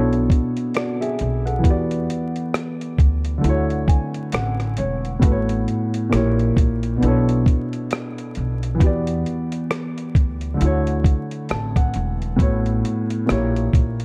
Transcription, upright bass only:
0.00 0.28 B1 loud
1.21 1.62 B1 medium
1.65 2.07 E2 medium
2.99 3.41 D2 medium
3.44 3.86 D2 loud
4.34 4.75 A1 medium
4.79 5.20 E1 medium
5.23 5.65 A1 loud
6.13 6.55 A#1 medium
6.57 6.99 A#1 medium
7.03 7.44 B1 loud
8.37 8.79 B1 medium
8.81 9.23 E2 loud
10.16 10.58 D2 medium
10.61 11.03 D2 loud
11.51 11.92 A1 medium
11.96 12.37 E1 medium
12.39 12.81 A1 loud
13.30 13.71 A#1 loud
13.74 14.04 A#1 medium

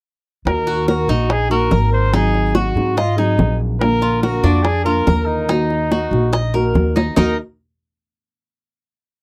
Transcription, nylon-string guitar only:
0.46 1.08 D#3 medium
0.46 1.08 A#3 medium
0.46 1.09 D#4 medium
0.46 1.08 F#4 medium
1.09 1.28 A#3 soft
1.09 1.29 D#4 medium
1.09 1.29 F#4 medium
1.29 muted nylon-string guitar stroke soft
1.50 1.70 A#3 medium
1.50 1.70 D#4 medium
1.50 1.70 F#4 medium
1.70 2.11 D#3 soft
1.70 2.12 A#3 soft
1.70 2.12 D#4 soft
1.70 2.13 F#4 soft
2.12 2.75 D#3 medium
2.12 2.75 F#3 medium
2.12 2.75 C4 medium
2.12 2.75 D#4 medium
2.12 2.75 G#4 medium
2.76 2.96 F#3 soft
2.76 2.96 C4 medium
2.76 2.96 D#4 medium
2.76 2.96 G#4 medium
2.97 muted nylon-string guitar stroke medium
3.17 3.37 F#3 medium
3.17 3.38 C4 medium
3.17 3.38 D#4 medium
3.17 3.38 G#4 medium
3.38 3.80 F#3 soft
3.38 3.80 C4 soft
3.38 3.80 D#4 soft
3.38 3.81 G#4 medium
3.81 4.43 D3 medium
3.81 4.45 A#3 medium
3.81 4.43 D4 medium
3.81 4.42 F4 medium
4.43 4.64 A#3 medium
4.43 4.65 D4 medium
4.43 4.64 F4 medium
4.65 muted nylon-string guitar stroke medium
4.85 5.06 A#3 medium
4.85 5.06 D4 medium
4.85 5.06 F4 medium
5.07 5.48 D3 soft
5.07 5.48 A#3 soft
5.07 5.48 D4 soft
5.07 5.49 F4 medium
5.48 6.11 D#3 medium
5.48 6.11 A#3 medium
5.48 6.11 D#4 medium
5.48 6.10 F#4 medium
6.11 6.32 A#3 soft
6.11 6.32 D#4 medium
6.11 6.32 F#4 medium
6.32 muted nylon-string guitar stroke medium
6.54 6.74 A#3 soft
6.54 6.74 D#4 medium
6.54 6.74 F#4 medium
6.74 7.15 D#3 soft
6.74 7.15 A#3 soft
6.74 7.16 D#4 soft
6.74 7.17 F#4 soft
7.16 7.33 D#3 medium
7.16 7.33 A#3 medium
7.16 7.34 D#4 medium
7.16 7.34 F#4 medium

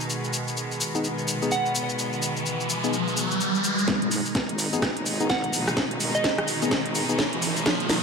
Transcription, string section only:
0.00 3.84 B2 medium
0.00 3.84 D#3 medium
0.00 3.84 G#3 medium
0.10 3.87 B3 medium
3.88 8.02 B2 medium
3.88 8.02 D#3 medium
3.88 7.62 G#3 medium
3.88 8.02 D#4 medium
7.66 8.02 A#3 medium

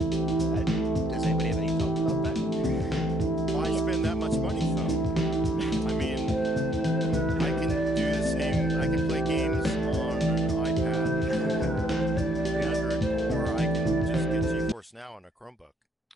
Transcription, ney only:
6.29 7.08 C5 loud
7.13 7.39 B4 loud
7.41 7.47 D5 medium
7.46 7.67 C5 loud
7.69 8.49 D5 loud
8.54 8.60 D5 loud
8.59 9.38 C5 loud
9.38 9.44 C5 medium
9.43 9.66 B4 medium
9.65 9.93 D5 loud
9.94 10.47 D5 medium
10.77 11.63 C5 loud
11.62 11.91 B4 medium
11.90 12.19 C5 loud
12.17 13.01 D5 loud
13.01 13.27 C5 loud
13.30 13.56 D5 loud
13.30 13.35 E5 loud
13.58 14.16 D5 loud
14.15 14.42 C5 loud
14.43 14.72 C5 medium

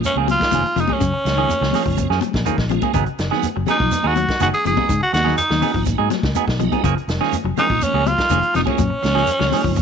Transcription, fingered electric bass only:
0.15 0.35 C#2 medium
0.52 0.62 F1 medium
0.76 0.86 F1 medium
1.01 1.11 F#2 medium
1.25 1.45 C#2 medium
1.61 1.71 C#2 medium
1.73 muted fingered electric bass stroke soft
1.86 2.06 F#1 medium
2.10 2.20 F#2 medium
2.34 2.44 A#1 medium
2.58 2.78 A#1 medium
2.94 3.05 G#1 loud
3.19 3.29 F#1 medium
3.43 muted fingered electric bass stroke soft
3.57 3.66 F#1 medium
3.70 muted fingered electric bass stroke soft
3.80 3.90 B1 medium
4.04 4.24 D#2 medium
4.40 4.50 F#1 medium
4.65 4.75 F#1 medium
4.89 4.99 G#2 medium
5.13 5.33 D#2 medium
5.51 5.60 D#2 medium
5.63 muted fingered electric bass stroke soft
5.74 5.94 G#1 medium
5.99 6.09 G#2 medium
6.23 6.33 C#2 medium
6.48 6.67 B1 medium
6.84 6.94 F#1 loud
7.08 7.18 F1 medium
7.32 muted fingered electric bass stroke soft
7.44 7.54 F1 medium
7.70 7.79 A#1 medium
7.94 8.13 C#2 medium
8.31 8.41 F1 medium
8.55 8.65 F1 medium
8.79 8.89 F#2 loud
9.04 9.23 C#2 medium
9.41 9.50 C#2 medium
9.64 9.81 F#1 medium

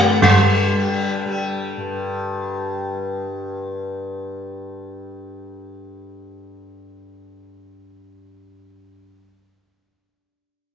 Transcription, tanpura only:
0.00 1.77 G2 medium
0.00 0.22 D3 medium
0.00 0.74 G3 medium
0.22 7.37 D3 medium
0.74 1.26 G3 medium
1.26 7.80 G3 medium
1.77 8.92 G2 medium

